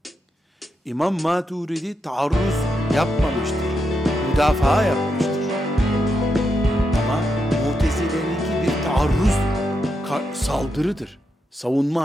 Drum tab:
HH |x---x---x---x---|o-o-o-o-o-o-o-o-|o-o-o-o-o-o-o-o-|o-o-o-o-o-o-o-o-|
SD |----------------|----o-------o--o|----o-------o---|----o-------o---|
BD |----------------|o-----o-------oo|o-------o-----oo|o-----o-------oo|

HH |o-o-o-o-o-o-o-o-|
SD |----o-------o---|
BD |o-------o-----oo|